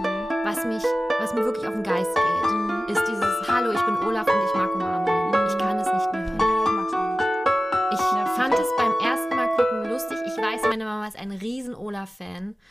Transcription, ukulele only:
Already playing: E4 A4
0.04 D5
0.30 E4
0.57 E4
0.84 B4
1.10 D5
1.37 A4
1.63 E4
1.89 B4
2.16 A4 D5
2.43 E4
2.69 F4
2.95 A4
3.22 D5
3.48 F4
3.75 F4
4.01 E4
4.27 A4 C#5
4.54 E4
4.80 F#4
5.07 A4
5.33 C#5
5.60 F#4
5.86 F#4
6.13 E4
6.41 A4
6.66 E4
6.92 F#4
7.20 A4
7.46 C#5
7.73 F#4
7.99 F#4
8.26 E4
8.52 B4 E5
8.78 A4
9.04 E4
9.31 E5
9.58 B4
9.84 E4
10.10 E4
10.38 A4
10.63 A4 D5

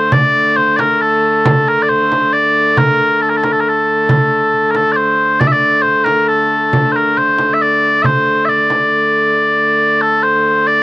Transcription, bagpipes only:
Already playing: C5
0.13 D5
0.56 C5
0.76 A#4 D5
1.01 A4
1.68 A#4
1.82 D5
1.89 C5
2.33 D5
2.78 A#4
3.21 A4
3.29 A#4
3.36 A4
3.44 A#4
3.52 A4
3.60 A#4
3.68 A4
4.71 A#4
4.76 A4
4.92 D5
4.96 C5
5.40 D5
5.47 E5
5.52 D5
5.82 C5
6.04 A#4
6.28 A4
6.92 C5
6.96 A#4
7.17 C5
7.54 E5
7.62 D5
8.02 C5 E5
8.45 D5 E5
10.01 A4
10.23 C5
10.67 D5

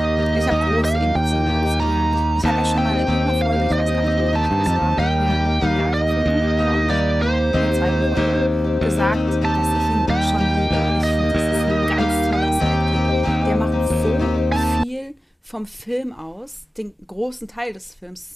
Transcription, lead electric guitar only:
Already playing: D#5
0.85 F5
1.15 G5
1.80 A#5
2.46 A5
2.78 G5
3.42 F5
3.73 D#5
4.36 A5
4.66 A5
4.99 G5
5.68 F5
5.94 D#5
6.90 D5
7.22 C5
9.45 A5
10.10 G5
11.03 D#5
11.99 F5
12.33 G5
14.52 A5

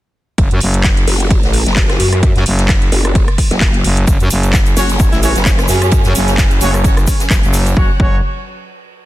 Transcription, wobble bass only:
1.07 F#1
1.43 A1
1.66 F#1
2.00 F#2
2.92 F#1
3.51 F#1
4.77 F#1
5.13 A1
5.36 F#1
5.69 F#2
7.31 F#1

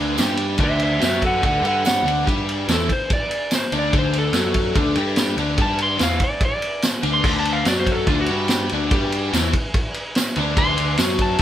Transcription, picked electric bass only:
Already playing: D2
0.18 G2
0.59 D2
1.03 F#2
1.43 D2
1.61 G2
2.03 D2
2.26 G2
2.68 E2
3.72 D2
3.93 D2
4.32 F#2
4.75 D2
4.96 G2
5.36 D2
5.57 G2
6.00 E2
7.03 D2
7.23 D2
7.66 F#2
8.06 D2
8.29 G2
8.72 D2
8.91 G2
9.33 E2
10.37 D2
10.57 D2
10.99 F#2

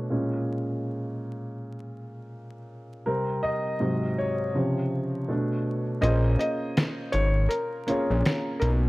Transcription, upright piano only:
Already playing: B2 A3 D4 C#5
0.10 A#2 G#3 C#4
3.06 C3 G3 C4 A#4
3.43 D#5
3.80 G#2 C3 F#3
4.18 C#5
4.54 C3 C#3 F3
5.28 B2 A3 D4
6.01 A#3 C#4 F4 G#4 C5
7.87 A#3 C#4 F4 G#4 C#5

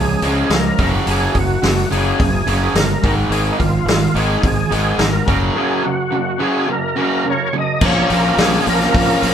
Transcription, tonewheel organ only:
0.00 G#4
0.53 A#4
1.10 G#4
1.38 F#4
1.91 G#4
2.20 G#4
2.76 A#4
3.32 G#4
3.52 D#4
3.59 F4
4.16 G#4
4.45 G#4
4.99 A#4
5.56 G#4
5.84 F#4
6.41 G#4
6.71 A#4
6.97 A#4
7.30 C#5
7.58 D#5
7.86 C#5
8.13 A#4
8.41 G#4
8.69 A#4

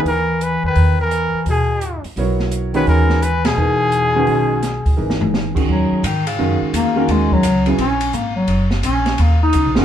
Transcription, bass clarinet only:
0.06 E3
0.44 E3
0.68 D#3
1.02 E3
1.49 B2
2.73 D#3
2.86 E3
3.22 E3
3.45 B2
5.70 F#3
6.05 D#3
6.27 C#3
6.75 A#3
7.12 G#3
7.34 F#3
7.80 C#4
8.15 A#3
8.36 F#3
8.84 C#4
9.21 A#3
9.43 D#4

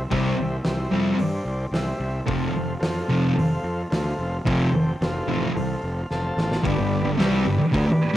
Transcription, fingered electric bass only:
0.12 C2
0.40 C2
0.67 C2
0.93 F2
1.19 G2
1.45 C2
1.71 C2
2.00 C2
2.29 F1
2.54 F1
2.81 F2
3.09 F1
3.37 F1
3.63 F2
3.92 D2
4.19 F1
4.47 F1
4.73 F1
5.01 F1
5.28 A1
5.55 C2
5.83 F1
6.11 F1
6.37 A1
6.66 G1
6.78 G1
7.05 G1
7.19 C2
7.47 G1
7.60 muted fingered electric bass stroke
7.74 D2
7.87 muted fingered electric bass stroke

